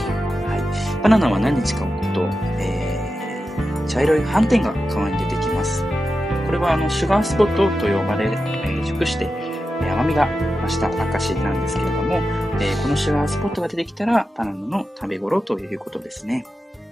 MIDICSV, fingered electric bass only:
0, 0, Header, 1, 2, 480
1, 0, Start_track
1, 0, Key_signature, 0, "major"
1, 0, Tempo, 778210
1, 291, Time_signature, 4, 2, 24, 8
1, 8369, End_track
2, 0, Start_track
2, 0, Title_t, "Fingered electric bass"
2, 0, Program_c, 0, 33
2, 50, Note_on_c, 0, 31, 88
2, 242, Note_off_c, 0, 31, 0
2, 287, Note_on_c, 0, 31, 91
2, 586, Note_off_c, 0, 31, 0
2, 655, Note_on_c, 0, 33, 83
2, 766, Note_off_c, 0, 33, 0
2, 766, Note_on_c, 0, 35, 78
2, 960, Note_off_c, 0, 35, 0
2, 1009, Note_on_c, 0, 38, 77
2, 1202, Note_off_c, 0, 38, 0
2, 1244, Note_on_c, 0, 43, 89
2, 1439, Note_off_c, 0, 43, 0
2, 1490, Note_on_c, 0, 33, 91
2, 1874, Note_off_c, 0, 33, 0
2, 2207, Note_on_c, 0, 38, 93
2, 2506, Note_off_c, 0, 38, 0
2, 2576, Note_on_c, 0, 36, 81
2, 2857, Note_off_c, 0, 36, 0
2, 2929, Note_on_c, 0, 38, 80
2, 3122, Note_off_c, 0, 38, 0
2, 3162, Note_on_c, 0, 33, 77
2, 3358, Note_off_c, 0, 33, 0
2, 3404, Note_on_c, 0, 31, 88
2, 3599, Note_off_c, 0, 31, 0
2, 3645, Note_on_c, 0, 29, 72
2, 3840, Note_off_c, 0, 29, 0
2, 3888, Note_on_c, 0, 36, 83
2, 4081, Note_off_c, 0, 36, 0
2, 4128, Note_on_c, 0, 36, 96
2, 4427, Note_off_c, 0, 36, 0
2, 4501, Note_on_c, 0, 38, 83
2, 4588, Note_off_c, 0, 38, 0
2, 4606, Note_on_c, 0, 40, 69
2, 4800, Note_off_c, 0, 40, 0
2, 4845, Note_on_c, 0, 43, 81
2, 5040, Note_off_c, 0, 43, 0
2, 5084, Note_on_c, 0, 48, 87
2, 5279, Note_off_c, 0, 48, 0
2, 5325, Note_on_c, 0, 38, 80
2, 5711, Note_off_c, 0, 38, 0
2, 6046, Note_on_c, 0, 29, 81
2, 6346, Note_off_c, 0, 29, 0
2, 6419, Note_on_c, 0, 28, 83
2, 6699, Note_off_c, 0, 28, 0
2, 6771, Note_on_c, 0, 29, 71
2, 6963, Note_off_c, 0, 29, 0
2, 7009, Note_on_c, 0, 36, 80
2, 7202, Note_off_c, 0, 36, 0
2, 7247, Note_on_c, 0, 35, 80
2, 7441, Note_off_c, 0, 35, 0
2, 7485, Note_on_c, 0, 33, 73
2, 7680, Note_off_c, 0, 33, 0
2, 7723, Note_on_c, 0, 31, 97
2, 7919, Note_off_c, 0, 31, 0
2, 7969, Note_on_c, 0, 31, 88
2, 8268, Note_off_c, 0, 31, 0
2, 8346, Note_on_c, 0, 33, 83
2, 8369, Note_off_c, 0, 33, 0
2, 8369, End_track
0, 0, End_of_file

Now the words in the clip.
はい。バナナは何日か置くと、えー茶色い斑点が皮に出てきます。これはあの、シュガースポットと呼ばれ、えー熟して、甘みが増した証なんですけれども、えーこのシュガースポットが出てきたら、バナナの食べ頃ということですね。